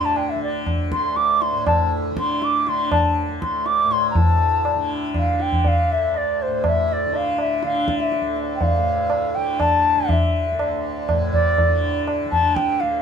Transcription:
Already playing: D2 A2 D3
0.05 A5
0.16 G5, tabla na
0.30 E5
0.35 D3
0.44 D5
0.66 tabla na, tabla ge
0.92 D2 C6, tabla ke
1.16 D6, tabla te
1.41 C6, tabla te
1.52 A2
1.67 A5, tabla na, tabla ge
2.11 D3
2.17 C6, tabla ke
2.42 D6, tabla te
2.67 D3 C6, tabla te
2.92 A5, tabla na, tabla ge
3.28 D2
3.41 C6, tabla ke
3.66 D6, tabla te
3.84 A2
3.91 C6, tabla te
4.11 A#5
4.15 A2 A5, tabla tin, tabla ge
4.65 tabla na
4.75 D3
5.14 F5, tabla na, tabla ge
5.32 D3
5.40 G5, tabla te
5.53 tabla ge
5.65 F5, tabla tin, tabla ge
5.91 D2 E5
6.14 D5, tabla na
6.42 C5
6.47 A2
6.64 E5, tabla na, tabla ge
6.88 tabla te
6.93 D5
7.06 D3
7.13 F5, tabla tin
7.38 E5, tabla na
7.63 D3 F5, tabla te
7.75 tabla te
7.88 E5, tabla ke
8.00 tabla te
8.12 tabla te
8.21 D2
8.36 tabla te
8.56 G5
8.61 F5, tabla tin, tabla ge
8.78 A2
9.10 tabla na
9.35 D3 G5
9.60 A5, tabla na, tabla ge
9.95 D3
10.09 E5, tabla tin, tabla ge
10.51 D2
10.59 tabla na
11.09 A2, tabla na, tabla ge
11.33 D5, tabla ge
11.58 tabla tin, tabla ge
11.68 D3
12.07 tabla na
12.25 D3
12.31 A5, tabla tin, tabla ge
12.55 G5, tabla ke
12.80 D2 F5, tabla te

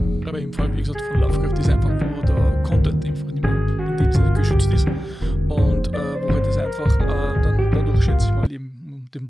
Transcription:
Already playing: F1 C3 F3 A#3 D#4 G#4
0.22 closed hi-hat
0.57 G1, snare, closed hi-hat
0.93 G#4, open hi-hat
1.15 G4, kick
1.28 F1 D3 G3 C4 F4 A#4, closed hi-hat
1.53 F4
1.64 G#1, kick, closed hi-hat
1.88 D#4, snare
2.00 D4, snare, closed hi-hat
2.23 C4, kick
2.35 D2 D3 G3 C4 F4 A#4, kick, closed hi-hat
2.71 D#2 D3 G3 C4 F4 A#4, kick, closed hi-hat
3.08 closed hi-hat
3.42 G#1 D#3 G#3 C#4 F#4 G#4, snare, closed hi-hat
3.51 A#4
3.79 F#4, open hi-hat
4.00 kick
4.13 G1 D3 G3 C4 F4 A4, kick, closed hi-hat
4.22 A#4
4.36 G#4
4.50 G4, kick, closed hi-hat
4.73 kick
4.86 snare, closed hi-hat
5.20 E1 D3 G3 C4 F4 A#4, closed hi-hat
5.56 F1 F3 A#3 D#4 G#4 C5, kick, closed hi-hat
5.93 D5, closed hi-hat
6.15 C5
6.28 G1, snare, closed hi-hat
6.64 A#4, open hi-hat
6.86 kick
6.98 F1 G#3 C4 F4 G#4 A#4 D5, closed hi-hat
7.35 G#1, kick, closed hi-hat
7.58 G4, snare
7.72 snare, closed hi-hat
7.94 kick
8.06 G3 C4 F4 A#4 F5, kick, closed hi-hat
8.42 D#2 G3 C4 F4 A#4, kick, closed hi-hat

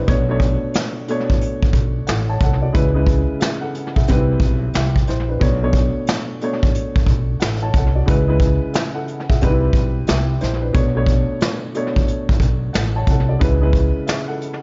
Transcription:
Already playing: C4 G#4 B4 C5 E5
0.07 B1 B2 A3 D4 C#5, kick, closed hi-hat
0.29 B2 A3 D4 C#5
0.40 kick, closed hi-hat
0.74 snare, closed hi-hat
1.08 B2 A3 D4 C#5, closed hi-hat
1.30 A1, kick
1.41 closed hi-hat
1.63 kick
1.73 B1, kick, closed hi-hat
2.07 A1 A4 F#5, snare, closed hi-hat
2.29 C#5 A5
2.41 C2 A4 F#5, kick, closed hi-hat
2.62 F#4 D5
2.73 C#2 C#3 G#3 E4 B4, kick, closed hi-hat
2.94 C#3 G#3 E4 B4
3.07 kick, closed hi-hat
3.40 G#4 E5, snare, closed hi-hat
3.61 A4 F#5
3.75 closed hi-hat
3.96 B1 G#4 E5, kick
4.08 C2 G3 C4 D#4 B4, kick, closed hi-hat
4.16 E4
4.40 B1, kick, closed hi-hat
4.73 C2 G4 E5, snare, closed hi-hat
4.96 kick
5.07 A#1 E4 C5, snare, closed hi-hat
5.29 D4 B4
5.40 B1 B2 A3 D4 C#5, kick, closed hi-hat
5.61 B2 A3 D4 C#5
5.73 kick, closed hi-hat
6.07 snare, closed hi-hat
6.41 B2 A3 D4 C#5, closed hi-hat
6.63 A1, kick
6.74 closed hi-hat
6.96 kick
7.06 B1, kick, closed hi-hat
7.40 A1 A4 F#5, snare, closed hi-hat
7.63 C#5 A5
7.74 C2 A4 F#5, kick, closed hi-hat
7.95 F#4 D5
8.06 C#2 C#3 G#3 E4 B4, kick, closed hi-hat
8.27 C#3 G#3 E4 B4
8.40 kick, closed hi-hat
8.73 G#4 E5, snare, closed hi-hat
8.94 A4 F#5
9.08 closed hi-hat
9.29 B1 G#4 E5, kick
9.41 C2 G3 C4 D#4 B4, kick, closed hi-hat
9.50 E4
9.73 B1, kick, closed hi-hat
10.07 C2 G4 E5, snare, closed hi-hat
10.40 A#1 E4 C5, snare, closed hi-hat
10.62 D4 B4
10.73 B1 B2 A3 D4 C#5, kick, closed hi-hat
10.95 B2 A3 D4 C#5
11.06 kick, closed hi-hat
11.40 snare, closed hi-hat
11.75 B2 A3 D4 C#5, closed hi-hat
11.96 A1, kick
12.08 closed hi-hat
12.29 kick
12.40 B1, kick, closed hi-hat
12.73 A1 A4 F#5, snare, closed hi-hat
12.96 C#5 A5
13.07 C2 A4 F#5, kick, closed hi-hat
13.29 F#4 D5
13.39 C#2 C#3 G#3 E4 B4, kick, closed hi-hat
13.61 C#3 G#3 E4 B4
13.73 kick, closed hi-hat
14.07 G#4 E5, snare, closed hi-hat
14.28 A4 F#5
14.41 closed hi-hat

